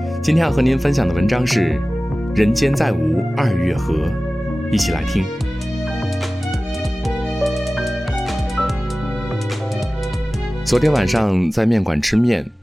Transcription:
Already playing: F2 C#3 A#3 F4
0.07 C#5
0.45 A#1 C#3 A#3 A#4
0.50 F4
0.68 C#5
1.17 C#3 A#3
1.22 F4
1.48 A#2 C#3 A#3 F5
1.53 F4
1.71 A#1 C#5
1.92 A#4
2.09 A#1 C#3 A#3 A#4
2.13 F4
2.33 C#5
2.41 C#3 A#3
2.45 D#4
2.53 G#1
2.63 A#1
2.74 A#2
3.13 C#3 A#3 F5
3.17 G#4
3.35 C#5
3.74 A#1 C#3 A#3 A#4
3.78 F4
3.97 C#5
4.45 C#3 A#3
4.50 D#4
4.58 F2
4.69 A#1
4.77 A#1 C#3 A#3 F5
4.81 C#4
5.00 A#1 C#5
5.20 A#4
5.38 B1 B2 A#3 B4, kick, closed hi-hat
5.43 D#4
5.61 D#5, closed hi-hat
5.69 B2 A#3
5.74 D#4
6.02 F#2
6.13 closed hi-hat
6.22 snare, clap
6.41 B2 A#3 F#5, closed hi-hat
6.45 D#4
6.54 B1, kick, closed hi-hat
6.64 D#5
6.74 F#2, closed hi-hat
6.85 B1, kick, closed hi-hat
7.02 B1 B2 A#3 B4, kick, closed hi-hat
7.07 D#4
7.25 D#5
7.46 closed hi-hat
7.56 closed hi-hat
7.67 closed hi-hat
7.74 B2 A#3
7.79 F#4
7.87 closed hi-hat
8.06 B2 A#3 F#5, kick
8.11 C#4
8.18 closed hi-hat
8.28 B1 D#5, snare, clap
8.39 B1, kick, closed hi-hat
8.49 B4, closed hi-hat
8.68 G#1 B2 G#3 G#4, kick, closed hi-hat
8.72 F#4
8.90 B4, closed hi-hat
8.98 B2 G#3
9.03 C#4
9.11 F#1
9.21 G#1
9.31 G#2
9.41 closed hi-hat
9.51 snare, clap
9.70 B2 G#3 D#5, closed hi-hat
9.75 F#4
9.83 G#1, kick, closed hi-hat
9.93 B4
10.03 closed hi-hat
10.13 G#1, kick, closed hi-hat
10.32 G#1 B2 G#3 G#4, kick, closed hi-hat
10.36 F#4
10.55 B4
10.75 closed hi-hat
10.85 closed hi-hat
10.96 closed hi-hat
11.03 B2 G#3
11.08 F#4
11.16 D#2, closed hi-hat

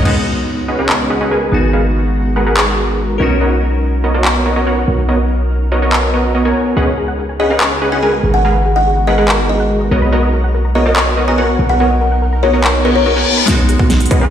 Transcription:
0.04 C#2 G#3 B3 C#4 D#4 F#4 G#4 B4 D#5 F#5, crash, impact
0.68 C#4 G#4 B4 D#5 F#5
0.79 C#4 G#4 B4 D#5 F#5
0.89 clap
1.10 C#4 G#4 B4 D#5 F#5
1.21 C#4 G#4 B4 D#5 F#5
1.31 G#3 G#4 A#4 B4 G#5
1.52 G#1 B3 D#4 F#4 A#5
1.73 G#3 G#4 A#4 B4 F5
2.36 G#3 G#4 A#4 B4 F#5
2.47 G#3 G#4 A#4 B4 F#5
2.57 clap
3.18 B1 B3 C#4 D#4 F#4 A#4 C#5 D#5
3.41 B3 F#4 A#4 C#5 D#5
4.04 B3 F#4 A#4 C#5 D#5
4.14 B3 F#4 A#4 C#5 D#5
4.25 clap
4.46 B3 F#4 A#4 C#5 D#5
4.56 B3 F#4 A#4 C#5 D#5
4.67 B3 F#4 A#4 C#5 F#5
4.88 B1 C#4
5.09 B3 F#4 A#4 C#5 D#5
5.72 B3 F#4 A#4 C#5 D#5
5.82 B3 F#4 A#4 C#5 D#5
5.93 clap
6.14 B3 F#4 A#4 C#5 D#5
6.35 B3 F#4 A#4 C#5 D#5
6.45 B3 F#4 A#4 C#5 G#5
6.77 C#2 G#3 C#4 F#4 G#4 B4 D#5 F#5
6.87 C#5
6.98 G#4
7.08 F#5
7.19 G#4
7.29 G#5
7.40 C#4 G#4 B4 D#5 F#5
7.50 C#4 G#4 B4 D#5 F#5
7.61 G#4, clap
7.71 C#5
7.82 C#4 G#4 B4 D#5 F#5
7.92 C#4 G#4 B4 D#5 F#5 G#5
8.03 G#3 G#4 A#4 B4 G#5
8.13 F#5
8.23 G#1 B3 G#4 A#5
8.34 F#5 G#5
8.45 G#3 G#4 A#4 B4 F5
8.55 B4
8.66 G#4
8.76 D#5 F#5
8.86 G#4
8.97 F#5
9.07 G#3 G#4 A#4 B4 D#5 F#5
9.18 G#3 G#4 A#4 B4 F#5
9.28 G#4, clap
9.39 B4
9.49 G#4 D#5
9.60 F#5
9.70 G#4
9.81 D#5
9.91 B1 B3 D#4 F#4 A#4 C#5 D#5
10.02 B5
10.12 B3 F#4 A#4 C#5 D#5
10.23 D#5
10.33 A#4
10.44 F#5
10.54 A#4
10.65 A#5
10.75 B3 F#4 A#4 C#5 D#5
10.86 B3 F#4 A#4 C#5 D#5
10.96 A#4, clap
11.07 D#5
11.17 B3 F#4 A#4 C#5 D#5
11.28 B3 F#4 A#4 C#5 D#5 G#5 A#5
11.38 B3 F#4 A#4 C#5 F#5 G#5
11.49 F#5
11.59 B1 A#4
11.69 F#5 B5
11.80 B3 F#4 A#4 C#5 D#5
11.91 D#5
12.01 A#4
12.12 F#5
12.22 A#4
12.33 A#5
12.43 B3 F#4 A#4 C#5 D#5
12.53 B3 F#4 A#4 C#5 D#5
12.64 A#4, clap, reverse cymbal
12.75 D#5
12.85 B3 F#4 A#4 B4 C#5 D#5
12.96 C#5 A#5
13.06 B3 F#4 A#4 C#5 D#5
13.16 B3 F#4 A#4 C#5 F#5 G#5
13.27 A#4
13.38 B5
13.46 G#3 B3 C#4 D#4 F#4 G#4 B4 D#5 F#5, kick, snare, closed hi-hat
13.59 C#5
13.69 G#4, closed hi-hat
13.79 F#5, kick
13.90 G#4, snare, closed hi-hat
14.00 G#5, closed hi-hat
14.06 closed hi-hat
14.11 C#4 G#4 B4 D#5 F#5, kick, closed hi-hat
14.21 C#4 G#4 B4 D#5 F#5

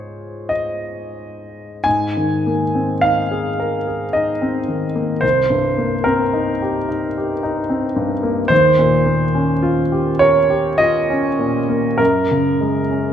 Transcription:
Already playing: G#2 G#3 D#4 F4 G#4 C5 C#5
0.49 D#5
1.84 G#2 G#5
2.17 D#3
2.46 A#3
2.75 C4
3.01 D#4 F5
3.31 G#4
3.60 A#4
3.87 G#4
4.13 D#4 D#5
4.42 C4
4.68 D#3
4.96 A#3
5.21 C2 C5
5.50 G2
5.78 A#3
6.04 C4 A#4
6.33 D#4
6.62 G4
6.89 D#4
7.18 G4
7.43 D#4
7.69 C4
7.96 G2
8.23 A#3
8.48 D#2 C5
8.78 A#2
9.06 A#3
9.35 C#4
9.63 F4
9.92 G4
10.19 A#4 C#5
10.50 G4
10.78 F4 D#5
11.10 C#4
11.39 A#2
11.69 A#3
11.98 F#2 A#4
12.31 C#3
12.61 G#3
12.90 C#4

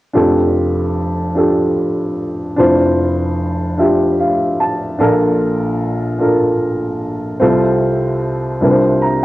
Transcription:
0.14 F1 F2 D4 F4 G4 A4
1.35 D4 F4 G4 A4
2.56 F1 F2 D4 E4 F4 C5
3.78 D4 F4 G4 E5
4.20 F5
4.60 A5
4.98 A#1 A#2 D4 F4 A4 A#4
6.19 D4 F4 A4 A#4
7.40 C2 C3 C4 F4 A4 C5
8.61 C2 C3 D4 F4 A#4 B4
8.70 C5
9.02 A#5

